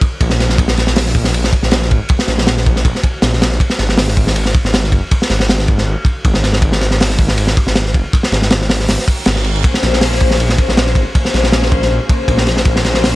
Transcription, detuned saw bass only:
0.21 0.76 A#1 loud
0.77 1.51 A#1 loud
1.62 1.93 A#1 loud
1.91 2.00 G#1 medium
2.28 2.83 A#1 loud
2.85 2.94 A#1 medium
3.23 3.59 A#1 loud
3.79 4.53 G#1 loud
4.64 4.94 G#1 loud
4.92 5.01 F#1 medium
5.30 5.85 G#1 loud
5.87 5.96 G#1 loud
6.25 6.80 G#1 loud
6.81 7.55 G#1 loud
7.66 7.96 G#1 loud
7.94 8.03 F#1 medium
8.32 8.87 G#1 loud
8.89 8.98 G#1 medium
9.27 9.63 G#1 medium
9.83 10.57 A#1 loud
10.68 10.97 A#1 loud
10.95 11.05 G#1 medium
11.34 11.89 A#1 loud
11.91 11.99 A#1 medium
12.28 12.83 A#1 loud
12.85 13.15 A#1 loud

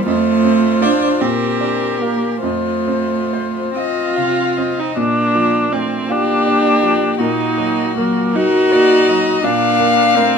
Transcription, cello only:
0.07 0.84 A3 loud
0.82 1.22 D4 medium
1.21 2.03 C4 medium
2.01 2.41 A#3 medium
2.42 3.72 A3 medium
3.75 4.74 C4 medium
4.77 4.98 C4 medium
4.97 5.71 A#3 medium
5.72 6.11 A3 medium
6.09 7.18 A#3 medium
7.19 7.98 A#3 medium
7.97 8.37 F#3 medium
8.36 9.46 D#4 loud
9.44 10.17 A#3 medium
10.15 10.38 A3 medium

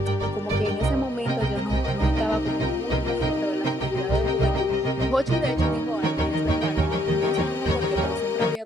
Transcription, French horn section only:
0.00 0.78 G4 medium
0.80 2.01 C4 medium
2.00 2.60 D#4 medium
2.62 2.81 F4 medium
2.83 3.02 D#4 medium
3.02 3.21 F4 medium
3.22 3.81 D#4 medium
3.80 5.14 G4 medium
5.31 5.45 F4 medium
5.44 6.78 D#4 medium
6.79 7.94 G4 loud
7.95 8.55 A#4 medium

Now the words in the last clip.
como que en ese momento yo no, no, estaba como muy, muy dentro de las actividades de juventud. Hochi de hecho dijo algo y es verdad que no, sabemos por qué, pero siempre había